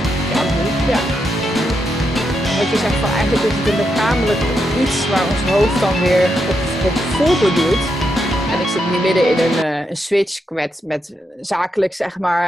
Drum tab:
CC |--------|--------|x-------|--------|
HH |o-o-o-o-|o-o-o-o-|--o-o-o-|o-o-o-o-|
SD |--o---o-|--o---o-|--o---o-|--o---o-|
BD |o--o-o-o|o--o-o-o|o--o-o-o|o--o-o-o|

CC |x-------|--------|x-------|--------|
HH |--o-o-o-|o-o-o-o-|--o-o-o-|--------|
SD |--o---o-|--o---o-|--o---o-|------oo|
BD |o--o-o-o|o--o-o-o|o--o-o-o|--------|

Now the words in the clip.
Ja, moe, ja wat je zegt van eigenlijk is het een lichamelijk iets waar ons hoofd dan weer op, op voorbeduurt. En ik zit nu midden in een, uh, een switch met, met zakelijk, zeg maar,